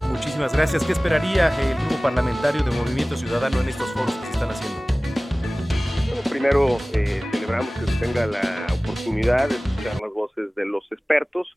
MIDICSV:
0, 0, Header, 1, 9, 480
1, 0, Start_track
1, 0, Key_signature, 3, "minor"
1, 0, Tempo, 543478
1, 1196, Time_signature, 4, 2, 24, 8
1, 8827, End_track
2, 0, Start_track
2, 0, Title_t, "Tenor saxophone"
2, 0, Program_c, 0, 66
2, 0, Note_on_c, 0, 69, 98
2, 127, Note_on_c, 0, 64, 103
2, 140, Note_off_c, 0, 69, 0
2, 608, Note_on_c, 0, 61, 96
2, 621, Note_off_c, 0, 64, 0
2, 958, Note_on_c, 0, 64, 116
2, 971, Note_off_c, 0, 61, 0
2, 1568, Note_on_c, 0, 66, 97
2, 1581, Note_off_c, 0, 64, 0
2, 1908, Note_off_c, 0, 66, 0
2, 1914, Note_on_c, 0, 69, 101
2, 2600, Note_off_c, 0, 69, 0
2, 3354, Note_on_c, 0, 71, 103
2, 3481, Note_off_c, 0, 71, 0
2, 3493, Note_on_c, 0, 71, 106
2, 3597, Note_on_c, 0, 69, 93
2, 3610, Note_off_c, 0, 71, 0
2, 3736, Note_on_c, 0, 66, 83
2, 3749, Note_off_c, 0, 69, 0
2, 3840, Note_off_c, 0, 66, 0
2, 3844, Note_on_c, 0, 64, 90
2, 4083, Note_on_c, 0, 66, 84
2, 4096, Note_off_c, 0, 64, 0
2, 4321, Note_off_c, 0, 66, 0
2, 8827, End_track
3, 0, Start_track
3, 0, Title_t, "Clean electric guitar"
3, 0, Program_c, 1, 27
3, 470, Note_on_c, 1, 59, 86
3, 479, Note_on_c, 1, 64, 87
3, 482, Note_on_c, 1, 69, 104
3, 601, Note_off_c, 1, 69, 0
3, 612, Note_off_c, 1, 64, 0
3, 645, Note_off_c, 1, 59, 0
3, 944, Note_on_c, 1, 59, 95
3, 955, Note_on_c, 1, 64, 95
3, 959, Note_on_c, 1, 69, 91
3, 1073, Note_off_c, 1, 69, 0
3, 1081, Note_off_c, 1, 64, 0
3, 1123, Note_off_c, 1, 59, 0
3, 1193, Note_on_c, 1, 59, 83
3, 1198, Note_on_c, 1, 64, 102
3, 1201, Note_on_c, 1, 69, 103
3, 1418, Note_off_c, 1, 59, 0
3, 1420, Note_off_c, 1, 64, 0
3, 1422, Note_off_c, 1, 69, 0
3, 1811, Note_on_c, 1, 69, 87
3, 1816, Note_on_c, 1, 64, 75
3, 1820, Note_on_c, 1, 59, 74
3, 1901, Note_off_c, 1, 59, 0
3, 1908, Note_off_c, 1, 64, 0
3, 1916, Note_off_c, 1, 69, 0
3, 2395, Note_on_c, 1, 59, 78
3, 2406, Note_on_c, 1, 64, 70
3, 2411, Note_on_c, 1, 69, 87
3, 2522, Note_off_c, 1, 69, 0
3, 2531, Note_off_c, 1, 64, 0
3, 2569, Note_off_c, 1, 59, 0
3, 2870, Note_on_c, 1, 59, 78
3, 2877, Note_on_c, 1, 64, 83
3, 2879, Note_on_c, 1, 69, 92
3, 3001, Note_off_c, 1, 69, 0
3, 3006, Note_off_c, 1, 64, 0
3, 3047, Note_off_c, 1, 59, 0
3, 3117, Note_on_c, 1, 59, 88
3, 3125, Note_on_c, 1, 64, 83
3, 3130, Note_on_c, 1, 69, 92
3, 3340, Note_off_c, 1, 59, 0
3, 3345, Note_off_c, 1, 64, 0
3, 3347, Note_off_c, 1, 69, 0
3, 3731, Note_on_c, 1, 69, 80
3, 3738, Note_on_c, 1, 64, 89
3, 3744, Note_on_c, 1, 59, 64
3, 3823, Note_off_c, 1, 59, 0
3, 3827, Note_off_c, 1, 69, 0
3, 3828, Note_off_c, 1, 64, 0
3, 4440, Note_on_c, 1, 71, 78
3, 4443, Note_on_c, 1, 64, 63
3, 4451, Note_on_c, 1, 59, 59
3, 4600, Note_off_c, 1, 71, 0
3, 4602, Note_off_c, 1, 64, 0
3, 4606, Note_off_c, 1, 59, 0
3, 4789, Note_on_c, 1, 59, 74
3, 4794, Note_on_c, 1, 64, 93
3, 4800, Note_on_c, 1, 69, 100
3, 4922, Note_off_c, 1, 69, 0
3, 4928, Note_off_c, 1, 64, 0
3, 4966, Note_off_c, 1, 59, 0
3, 5039, Note_on_c, 1, 59, 79
3, 5048, Note_on_c, 1, 64, 99
3, 5056, Note_on_c, 1, 69, 91
3, 5261, Note_off_c, 1, 59, 0
3, 5266, Note_off_c, 1, 64, 0
3, 5270, Note_off_c, 1, 69, 0
3, 5655, Note_on_c, 1, 69, 79
3, 5662, Note_on_c, 1, 64, 74
3, 5668, Note_on_c, 1, 59, 64
3, 5748, Note_off_c, 1, 59, 0
3, 5754, Note_off_c, 1, 69, 0
3, 5755, Note_off_c, 1, 64, 0
3, 6368, Note_on_c, 1, 71, 93
3, 6375, Note_on_c, 1, 64, 74
3, 6381, Note_on_c, 1, 59, 64
3, 6524, Note_off_c, 1, 71, 0
3, 6527, Note_off_c, 1, 64, 0
3, 6530, Note_off_c, 1, 59, 0
3, 6699, Note_on_c, 1, 59, 91
3, 6704, Note_on_c, 1, 64, 93
3, 6709, Note_on_c, 1, 69, 101
3, 6838, Note_off_c, 1, 69, 0
3, 6851, Note_off_c, 1, 64, 0
3, 6880, Note_off_c, 1, 59, 0
3, 6947, Note_on_c, 1, 59, 91
3, 6955, Note_on_c, 1, 64, 92
3, 6961, Note_on_c, 1, 69, 97
3, 7174, Note_off_c, 1, 59, 0
3, 7178, Note_off_c, 1, 64, 0
3, 7181, Note_off_c, 1, 69, 0
3, 7562, Note_on_c, 1, 69, 98
3, 7569, Note_on_c, 1, 64, 74
3, 7570, Note_on_c, 1, 59, 70
3, 7652, Note_off_c, 1, 59, 0
3, 7660, Note_off_c, 1, 64, 0
3, 7660, Note_off_c, 1, 69, 0
3, 8285, Note_on_c, 1, 71, 78
3, 8289, Note_on_c, 1, 64, 74
3, 8294, Note_on_c, 1, 59, 65
3, 8441, Note_off_c, 1, 71, 0
3, 8443, Note_off_c, 1, 64, 0
3, 8445, Note_off_c, 1, 59, 0
3, 8626, Note_on_c, 1, 59, 84
3, 8636, Note_on_c, 1, 64, 88
3, 8641, Note_on_c, 1, 69, 82
3, 8748, Note_off_c, 1, 69, 0
3, 8754, Note_off_c, 1, 64, 0
3, 8813, Note_off_c, 1, 59, 0
3, 8827, End_track
4, 0, Start_track
4, 0, Title_t, "Clean electric guitar"
4, 0, Program_c, 2, 27
4, 130, Note_on_c, 2, 57, 70
4, 193, Note_off_c, 2, 57, 0
4, 236, Note_on_c, 2, 59, 80
4, 317, Note_off_c, 2, 59, 0
4, 613, Note_on_c, 2, 61, 82
4, 676, Note_off_c, 2, 61, 0
4, 958, Note_on_c, 2, 57, 71
4, 1039, Note_off_c, 2, 57, 0
4, 1095, Note_on_c, 2, 54, 79
4, 1158, Note_off_c, 2, 54, 0
4, 1199, Note_on_c, 2, 54, 88
4, 1279, Note_off_c, 2, 54, 0
4, 1440, Note_on_c, 2, 57, 78
4, 1521, Note_off_c, 2, 57, 0
4, 1810, Note_on_c, 2, 59, 81
4, 1874, Note_off_c, 2, 59, 0
4, 2050, Note_on_c, 2, 57, 81
4, 2115, Note_off_c, 2, 57, 0
4, 2159, Note_on_c, 2, 59, 72
4, 2239, Note_off_c, 2, 59, 0
4, 2532, Note_on_c, 2, 61, 82
4, 2596, Note_off_c, 2, 61, 0
4, 2770, Note_on_c, 2, 59, 76
4, 2835, Note_off_c, 2, 59, 0
4, 3012, Note_on_c, 2, 57, 79
4, 3076, Note_off_c, 2, 57, 0
4, 3121, Note_on_c, 2, 54, 93
4, 3201, Note_off_c, 2, 54, 0
4, 3359, Note_on_c, 2, 57, 87
4, 3440, Note_off_c, 2, 57, 0
4, 3736, Note_on_c, 2, 59, 68
4, 3798, Note_off_c, 2, 59, 0
4, 3974, Note_on_c, 2, 57, 73
4, 4038, Note_off_c, 2, 57, 0
4, 4081, Note_on_c, 2, 59, 77
4, 4161, Note_off_c, 2, 59, 0
4, 4453, Note_on_c, 2, 61, 79
4, 4517, Note_off_c, 2, 61, 0
4, 4803, Note_on_c, 2, 57, 67
4, 4882, Note_off_c, 2, 57, 0
4, 4939, Note_on_c, 2, 54, 77
4, 5001, Note_off_c, 2, 54, 0
4, 5042, Note_on_c, 2, 54, 80
4, 5122, Note_off_c, 2, 54, 0
4, 5283, Note_on_c, 2, 57, 76
4, 5363, Note_off_c, 2, 57, 0
4, 5655, Note_on_c, 2, 59, 69
4, 5718, Note_off_c, 2, 59, 0
4, 5896, Note_on_c, 2, 57, 75
4, 5958, Note_off_c, 2, 57, 0
4, 6003, Note_on_c, 2, 59, 75
4, 6083, Note_off_c, 2, 59, 0
4, 6373, Note_on_c, 2, 61, 85
4, 6436, Note_off_c, 2, 61, 0
4, 6609, Note_on_c, 2, 59, 73
4, 6674, Note_off_c, 2, 59, 0
4, 6854, Note_on_c, 2, 57, 79
4, 6917, Note_off_c, 2, 57, 0
4, 6960, Note_on_c, 2, 54, 83
4, 7040, Note_off_c, 2, 54, 0
4, 7203, Note_on_c, 2, 57, 76
4, 7282, Note_off_c, 2, 57, 0
4, 7570, Note_on_c, 2, 59, 80
4, 7633, Note_off_c, 2, 59, 0
4, 7811, Note_on_c, 2, 57, 84
4, 7874, Note_off_c, 2, 57, 0
4, 7915, Note_on_c, 2, 59, 79
4, 7996, Note_off_c, 2, 59, 0
4, 8291, Note_on_c, 2, 61, 82
4, 8354, Note_off_c, 2, 61, 0
4, 8637, Note_on_c, 2, 57, 76
4, 8717, Note_off_c, 2, 57, 0
4, 8772, Note_on_c, 2, 54, 84
4, 8827, Note_off_c, 2, 54, 0
4, 8827, End_track
5, 0, Start_track
5, 0, Title_t, "Tonewheel organ"
5, 0, Program_c, 3, 16
5, 0, Note_on_c, 3, 52, 66
5, 0, Note_on_c, 3, 54, 63
5, 0, Note_on_c, 3, 57, 63
5, 0, Note_on_c, 3, 61, 74
5, 4998, Note_off_c, 3, 61, 0
5, 4999, Note_off_c, 3, 54, 0
5, 5000, Note_off_c, 3, 52, 0
5, 5000, Note_off_c, 3, 57, 0
5, 8827, End_track
6, 0, Start_track
6, 0, Title_t, "Picked electric bass"
6, 0, Program_c, 4, 34
6, 0, Note_on_c, 4, 33, 88
6, 104, Note_off_c, 4, 33, 0
6, 475, Note_on_c, 4, 37, 88
6, 673, Note_off_c, 4, 37, 0
6, 708, Note_on_c, 4, 40, 86
6, 909, Note_off_c, 4, 40, 0
6, 952, Note_on_c, 4, 33, 102
6, 1064, Note_off_c, 4, 33, 0
6, 1195, Note_on_c, 4, 30, 116
6, 1306, Note_off_c, 4, 30, 0
6, 1572, Note_on_c, 4, 33, 89
6, 1659, Note_off_c, 4, 33, 0
6, 1913, Note_on_c, 4, 33, 85
6, 2025, Note_off_c, 4, 33, 0
6, 2399, Note_on_c, 4, 37, 91
6, 2596, Note_off_c, 4, 37, 0
6, 2638, Note_on_c, 4, 40, 81
6, 2835, Note_off_c, 4, 40, 0
6, 2879, Note_on_c, 4, 33, 101
6, 2989, Note_off_c, 4, 33, 0
6, 3115, Note_on_c, 4, 42, 114
6, 3227, Note_off_c, 4, 42, 0
6, 3491, Note_on_c, 4, 45, 89
6, 3578, Note_off_c, 4, 45, 0
6, 3834, Note_on_c, 4, 45, 103
6, 3946, Note_off_c, 4, 45, 0
6, 4320, Note_on_c, 4, 37, 89
6, 4516, Note_off_c, 4, 37, 0
6, 4691, Note_on_c, 4, 40, 94
6, 4779, Note_off_c, 4, 40, 0
6, 4803, Note_on_c, 4, 33, 90
6, 4911, Note_off_c, 4, 33, 0
6, 4933, Note_on_c, 4, 40, 79
6, 5019, Note_off_c, 4, 40, 0
6, 5037, Note_on_c, 4, 30, 104
6, 5235, Note_off_c, 4, 30, 0
6, 5273, Note_on_c, 4, 30, 110
6, 5385, Note_off_c, 4, 30, 0
6, 5757, Note_on_c, 4, 33, 89
6, 5954, Note_off_c, 4, 33, 0
6, 6129, Note_on_c, 4, 35, 93
6, 6327, Note_off_c, 4, 35, 0
6, 6610, Note_on_c, 4, 42, 99
6, 6697, Note_off_c, 4, 42, 0
6, 6852, Note_on_c, 4, 28, 82
6, 6938, Note_off_c, 4, 28, 0
6, 6955, Note_on_c, 4, 30, 117
6, 7152, Note_off_c, 4, 30, 0
6, 7195, Note_on_c, 4, 30, 102
6, 7306, Note_off_c, 4, 30, 0
6, 7672, Note_on_c, 4, 33, 87
6, 7870, Note_off_c, 4, 33, 0
6, 8046, Note_on_c, 4, 35, 85
6, 8244, Note_off_c, 4, 35, 0
6, 8527, Note_on_c, 4, 42, 90
6, 8614, Note_off_c, 4, 42, 0
6, 8766, Note_on_c, 4, 28, 99
6, 8827, Note_off_c, 4, 28, 0
6, 8827, End_track
7, 0, Start_track
7, 0, Title_t, "Muted clean electric guitar strokes"
7, 4, Note_on_c, 9, 29, 60
7, 92, Note_off_c, 9, 29, 0
7, 128, Note_on_c, 9, 29, 45
7, 216, Note_off_c, 9, 29, 0
7, 370, Note_on_c, 9, 29, 41
7, 458, Note_off_c, 9, 29, 0
7, 478, Note_on_c, 9, 29, 47
7, 566, Note_off_c, 9, 29, 0
7, 612, Note_on_c, 9, 29, 51
7, 700, Note_off_c, 9, 29, 0
7, 720, Note_on_c, 9, 29, 47
7, 809, Note_off_c, 9, 29, 0
7, 849, Note_on_c, 9, 29, 40
7, 937, Note_off_c, 9, 29, 0
7, 1084, Note_on_c, 9, 29, 49
7, 1172, Note_off_c, 9, 29, 0
7, 1331, Note_on_c, 9, 29, 47
7, 1419, Note_off_c, 9, 29, 0
7, 1576, Note_on_c, 9, 29, 45
7, 1664, Note_off_c, 9, 29, 0
7, 1681, Note_on_c, 9, 29, 39
7, 1769, Note_off_c, 9, 29, 0
7, 1912, Note_on_c, 9, 29, 51
7, 2000, Note_off_c, 9, 29, 0
7, 2056, Note_on_c, 9, 29, 48
7, 2144, Note_off_c, 9, 29, 0
7, 2150, Note_on_c, 9, 29, 45
7, 2238, Note_off_c, 9, 29, 0
7, 2289, Note_on_c, 9, 29, 51
7, 2378, Note_off_c, 9, 29, 0
7, 2399, Note_on_c, 9, 29, 47
7, 2488, Note_off_c, 9, 29, 0
7, 2533, Note_on_c, 9, 29, 51
7, 2621, Note_off_c, 9, 29, 0
7, 2766, Note_on_c, 9, 29, 38
7, 2854, Note_off_c, 9, 29, 0
7, 2879, Note_on_c, 9, 29, 45
7, 2967, Note_off_c, 9, 29, 0
7, 3012, Note_on_c, 9, 29, 55
7, 3100, Note_off_c, 9, 29, 0
7, 3253, Note_on_c, 9, 29, 42
7, 3341, Note_off_c, 9, 29, 0
7, 3496, Note_on_c, 9, 29, 53
7, 3584, Note_off_c, 9, 29, 0
7, 3602, Note_on_c, 9, 29, 36
7, 3690, Note_off_c, 9, 29, 0
7, 3833, Note_on_c, 9, 29, 51
7, 3922, Note_off_c, 9, 29, 0
7, 3971, Note_on_c, 9, 29, 43
7, 4060, Note_off_c, 9, 29, 0
7, 4065, Note_on_c, 9, 29, 40
7, 4153, Note_off_c, 9, 29, 0
7, 4207, Note_on_c, 9, 29, 53
7, 4295, Note_off_c, 9, 29, 0
7, 4321, Note_on_c, 9, 29, 49
7, 4409, Note_off_c, 9, 29, 0
7, 4562, Note_on_c, 9, 29, 48
7, 4651, Note_off_c, 9, 29, 0
7, 4684, Note_on_c, 9, 29, 46
7, 4773, Note_off_c, 9, 29, 0
7, 4932, Note_on_c, 9, 29, 44
7, 5021, Note_off_c, 9, 29, 0
7, 5176, Note_on_c, 9, 29, 44
7, 5264, Note_off_c, 9, 29, 0
7, 5416, Note_on_c, 9, 29, 44
7, 5504, Note_off_c, 9, 29, 0
7, 5520, Note_on_c, 9, 29, 41
7, 5609, Note_off_c, 9, 29, 0
7, 5759, Note_on_c, 9, 29, 40
7, 5847, Note_off_c, 9, 29, 0
7, 5890, Note_on_c, 9, 29, 53
7, 5978, Note_off_c, 9, 29, 0
7, 5996, Note_on_c, 9, 29, 40
7, 6084, Note_off_c, 9, 29, 0
7, 6133, Note_on_c, 9, 29, 46
7, 6222, Note_off_c, 9, 29, 0
7, 6241, Note_on_c, 9, 29, 47
7, 6329, Note_off_c, 9, 29, 0
7, 6602, Note_on_c, 9, 29, 49
7, 6690, Note_off_c, 9, 29, 0
7, 6718, Note_on_c, 9, 29, 45
7, 6806, Note_off_c, 9, 29, 0
7, 6848, Note_on_c, 9, 29, 51
7, 6936, Note_off_c, 9, 29, 0
7, 7093, Note_on_c, 9, 29, 49
7, 7182, Note_off_c, 9, 29, 0
7, 7328, Note_on_c, 9, 29, 54
7, 7417, Note_off_c, 9, 29, 0
7, 7433, Note_on_c, 9, 29, 34
7, 7521, Note_off_c, 9, 29, 0
7, 7662, Note_on_c, 9, 29, 38
7, 7751, Note_off_c, 9, 29, 0
7, 7801, Note_on_c, 9, 29, 46
7, 7889, Note_off_c, 9, 29, 0
7, 7907, Note_on_c, 9, 29, 47
7, 7995, Note_off_c, 9, 29, 0
7, 8049, Note_on_c, 9, 29, 43
7, 8137, Note_off_c, 9, 29, 0
7, 8156, Note_on_c, 9, 29, 50
7, 8244, Note_off_c, 9, 29, 0
7, 8401, Note_on_c, 9, 29, 51
7, 8489, Note_off_c, 9, 29, 0
7, 8521, Note_on_c, 9, 29, 43
7, 8610, Note_off_c, 9, 29, 0
7, 8759, Note_on_c, 9, 29, 51
7, 8827, Note_off_c, 9, 29, 0
7, 8827, End_track
8, 0, Start_track
8, 0, Title_t, "Muted picked electric bass strokes"
8, 366, Note_on_c, 9, 29, 49
8, 454, Note_off_c, 9, 29, 0
8, 1811, Note_on_c, 9, 29, 49
8, 1899, Note_off_c, 9, 29, 0
8, 2291, Note_on_c, 9, 29, 47
8, 2379, Note_off_c, 9, 29, 0
8, 3729, Note_on_c, 9, 29, 49
8, 3817, Note_off_c, 9, 29, 0
8, 4216, Note_on_c, 9, 29, 47
8, 4304, Note_off_c, 9, 29, 0
8, 6002, Note_on_c, 9, 29, 45
8, 6090, Note_off_c, 9, 29, 0
8, 7913, Note_on_c, 9, 29, 47
8, 8001, Note_off_c, 9, 29, 0
8, 8827, End_track
9, 0, Start_track
9, 0, Title_t, "Drums"
9, 138, Note_on_c, 9, 38, 39
9, 226, Note_off_c, 9, 38, 0
9, 232, Note_on_c, 9, 42, 105
9, 320, Note_off_c, 9, 42, 0
9, 468, Note_on_c, 9, 42, 73
9, 476, Note_on_c, 9, 36, 96
9, 557, Note_off_c, 9, 42, 0
9, 564, Note_off_c, 9, 36, 0
9, 712, Note_on_c, 9, 42, 94
9, 718, Note_on_c, 9, 38, 112
9, 801, Note_off_c, 9, 42, 0
9, 806, Note_off_c, 9, 38, 0
9, 848, Note_on_c, 9, 36, 95
9, 853, Note_on_c, 9, 38, 32
9, 936, Note_off_c, 9, 36, 0
9, 942, Note_off_c, 9, 38, 0
9, 953, Note_on_c, 9, 46, 76
9, 1041, Note_off_c, 9, 46, 0
9, 1191, Note_on_c, 9, 42, 105
9, 1193, Note_on_c, 9, 36, 116
9, 1279, Note_off_c, 9, 42, 0
9, 1281, Note_off_c, 9, 36, 0
9, 1327, Note_on_c, 9, 42, 50
9, 1332, Note_on_c, 9, 38, 39
9, 1416, Note_off_c, 9, 42, 0
9, 1421, Note_off_c, 9, 38, 0
9, 1431, Note_on_c, 9, 36, 85
9, 1436, Note_on_c, 9, 42, 71
9, 1520, Note_off_c, 9, 36, 0
9, 1524, Note_off_c, 9, 42, 0
9, 1571, Note_on_c, 9, 38, 31
9, 1660, Note_off_c, 9, 38, 0
9, 1673, Note_on_c, 9, 42, 80
9, 1682, Note_on_c, 9, 38, 95
9, 1762, Note_off_c, 9, 42, 0
9, 1770, Note_off_c, 9, 38, 0
9, 1913, Note_on_c, 9, 36, 91
9, 1920, Note_on_c, 9, 46, 61
9, 2002, Note_off_c, 9, 36, 0
9, 2008, Note_off_c, 9, 46, 0
9, 2058, Note_on_c, 9, 38, 38
9, 2146, Note_off_c, 9, 38, 0
9, 2154, Note_on_c, 9, 42, 99
9, 2243, Note_off_c, 9, 42, 0
9, 2289, Note_on_c, 9, 36, 99
9, 2378, Note_off_c, 9, 36, 0
9, 2389, Note_on_c, 9, 42, 73
9, 2400, Note_on_c, 9, 38, 35
9, 2477, Note_off_c, 9, 42, 0
9, 2489, Note_off_c, 9, 38, 0
9, 2528, Note_on_c, 9, 42, 58
9, 2616, Note_off_c, 9, 42, 0
9, 2636, Note_on_c, 9, 42, 101
9, 2641, Note_on_c, 9, 38, 114
9, 2724, Note_off_c, 9, 42, 0
9, 2730, Note_off_c, 9, 38, 0
9, 2880, Note_on_c, 9, 46, 88
9, 2884, Note_on_c, 9, 38, 36
9, 2968, Note_off_c, 9, 46, 0
9, 2972, Note_off_c, 9, 38, 0
9, 3115, Note_on_c, 9, 36, 115
9, 3115, Note_on_c, 9, 42, 101
9, 3203, Note_off_c, 9, 42, 0
9, 3204, Note_off_c, 9, 36, 0
9, 3258, Note_on_c, 9, 38, 36
9, 3347, Note_off_c, 9, 38, 0
9, 3357, Note_on_c, 9, 42, 75
9, 3445, Note_off_c, 9, 42, 0
9, 3492, Note_on_c, 9, 38, 32
9, 3580, Note_off_c, 9, 38, 0
9, 3596, Note_on_c, 9, 42, 89
9, 3605, Note_on_c, 9, 38, 112
9, 3685, Note_off_c, 9, 42, 0
9, 3693, Note_off_c, 9, 38, 0
9, 3834, Note_on_c, 9, 36, 88
9, 3840, Note_on_c, 9, 42, 79
9, 3922, Note_off_c, 9, 36, 0
9, 3929, Note_off_c, 9, 42, 0
9, 3977, Note_on_c, 9, 38, 40
9, 4065, Note_off_c, 9, 38, 0
9, 4073, Note_on_c, 9, 42, 97
9, 4161, Note_off_c, 9, 42, 0
9, 4311, Note_on_c, 9, 42, 69
9, 4318, Note_on_c, 9, 36, 107
9, 4399, Note_off_c, 9, 42, 0
9, 4406, Note_off_c, 9, 36, 0
9, 4451, Note_on_c, 9, 42, 62
9, 4539, Note_off_c, 9, 42, 0
9, 4555, Note_on_c, 9, 42, 97
9, 4561, Note_on_c, 9, 38, 113
9, 4644, Note_off_c, 9, 42, 0
9, 4649, Note_off_c, 9, 38, 0
9, 4690, Note_on_c, 9, 36, 90
9, 4697, Note_on_c, 9, 38, 37
9, 4778, Note_off_c, 9, 36, 0
9, 4786, Note_off_c, 9, 38, 0
9, 4801, Note_on_c, 9, 46, 87
9, 4889, Note_off_c, 9, 46, 0
9, 5035, Note_on_c, 9, 36, 108
9, 5036, Note_on_c, 9, 49, 110
9, 5124, Note_off_c, 9, 36, 0
9, 5124, Note_off_c, 9, 49, 0
9, 5176, Note_on_c, 9, 42, 54
9, 5181, Note_on_c, 9, 38, 36
9, 5265, Note_off_c, 9, 42, 0
9, 5270, Note_off_c, 9, 38, 0
9, 5274, Note_on_c, 9, 36, 83
9, 5283, Note_on_c, 9, 42, 70
9, 5363, Note_off_c, 9, 36, 0
9, 5371, Note_off_c, 9, 42, 0
9, 5420, Note_on_c, 9, 38, 31
9, 5509, Note_off_c, 9, 38, 0
9, 5517, Note_on_c, 9, 42, 86
9, 5526, Note_on_c, 9, 38, 112
9, 5606, Note_off_c, 9, 42, 0
9, 5614, Note_off_c, 9, 38, 0
9, 5755, Note_on_c, 9, 36, 97
9, 5764, Note_on_c, 9, 46, 66
9, 5844, Note_off_c, 9, 36, 0
9, 5852, Note_off_c, 9, 46, 0
9, 5902, Note_on_c, 9, 38, 38
9, 5990, Note_off_c, 9, 38, 0
9, 5995, Note_on_c, 9, 42, 107
9, 6083, Note_off_c, 9, 42, 0
9, 6130, Note_on_c, 9, 36, 100
9, 6218, Note_off_c, 9, 36, 0
9, 6232, Note_on_c, 9, 42, 73
9, 6243, Note_on_c, 9, 38, 35
9, 6320, Note_off_c, 9, 42, 0
9, 6332, Note_off_c, 9, 38, 0
9, 6473, Note_on_c, 9, 42, 90
9, 6478, Note_on_c, 9, 38, 119
9, 6561, Note_off_c, 9, 42, 0
9, 6567, Note_off_c, 9, 38, 0
9, 6715, Note_on_c, 9, 46, 78
9, 6719, Note_on_c, 9, 38, 34
9, 6804, Note_off_c, 9, 46, 0
9, 6808, Note_off_c, 9, 38, 0
9, 6954, Note_on_c, 9, 36, 97
9, 6956, Note_on_c, 9, 42, 92
9, 7043, Note_off_c, 9, 36, 0
9, 7044, Note_off_c, 9, 42, 0
9, 7092, Note_on_c, 9, 42, 56
9, 7097, Note_on_c, 9, 38, 39
9, 7181, Note_off_c, 9, 42, 0
9, 7186, Note_off_c, 9, 38, 0
9, 7200, Note_on_c, 9, 42, 71
9, 7288, Note_off_c, 9, 42, 0
9, 7337, Note_on_c, 9, 38, 30
9, 7425, Note_off_c, 9, 38, 0
9, 7438, Note_on_c, 9, 42, 89
9, 7446, Note_on_c, 9, 38, 109
9, 7526, Note_off_c, 9, 42, 0
9, 7535, Note_off_c, 9, 38, 0
9, 7672, Note_on_c, 9, 36, 97
9, 7677, Note_on_c, 9, 42, 83
9, 7760, Note_off_c, 9, 36, 0
9, 7766, Note_off_c, 9, 42, 0
9, 7815, Note_on_c, 9, 38, 44
9, 7904, Note_off_c, 9, 38, 0
9, 7912, Note_on_c, 9, 42, 110
9, 8000, Note_off_c, 9, 42, 0
9, 8147, Note_on_c, 9, 42, 71
9, 8155, Note_on_c, 9, 36, 87
9, 8235, Note_off_c, 9, 42, 0
9, 8243, Note_off_c, 9, 36, 0
9, 8284, Note_on_c, 9, 42, 61
9, 8372, Note_off_c, 9, 42, 0
9, 8389, Note_on_c, 9, 42, 95
9, 8394, Note_on_c, 9, 38, 124
9, 8477, Note_off_c, 9, 42, 0
9, 8483, Note_off_c, 9, 38, 0
9, 8527, Note_on_c, 9, 36, 88
9, 8535, Note_on_c, 9, 38, 33
9, 8615, Note_off_c, 9, 36, 0
9, 8623, Note_off_c, 9, 38, 0
9, 8637, Note_on_c, 9, 46, 81
9, 8725, Note_off_c, 9, 46, 0
9, 8827, End_track
0, 0, End_of_file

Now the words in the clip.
Muchísimas gracias. ¿Qué esperaría el grupo parlamentario de Movimiento Ciudadano en estos foros que se están haciendo? Primero eh, celebramos que se tenga la oportunidad de escuchar las voces de los expertos,